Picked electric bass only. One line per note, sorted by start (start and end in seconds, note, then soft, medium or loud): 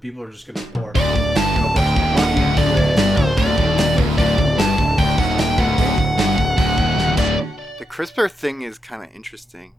0.95 1.14 D1 medium
1.16 1.35 D1 medium
1.36 1.55 G1 loud
1.56 1.75 D1 medium
1.76 1.95 D1 loud
1.96 2.34 D#1 loud
2.37 2.56 D1 medium
2.57 2.76 D1 loud
2.77 2.96 D1 medium
2.98 3.17 G1 loud
3.17 3.36 D1 medium
3.37 3.57 D1 loud
3.58 3.95 D#1 medium
3.98 4.17 D1 loud
4.18 4.37 D1 medium
4.38 4.57 D1 medium
4.58 4.77 G1 loud
4.78 4.97 D1 medium
4.98 5.17 D1 loud
5.18 5.55 D#1 medium
5.58 5.77 D1 medium
5.78 5.97 D1 loud
5.98 6.16 D1 medium
6.18 6.36 G1 loud
6.38 6.56 D1 medium
6.58 6.76 D1 loud
6.78 6.96 D#1 medium
6.96 7.15 D#1 medium
7.17 7.36 D1 medium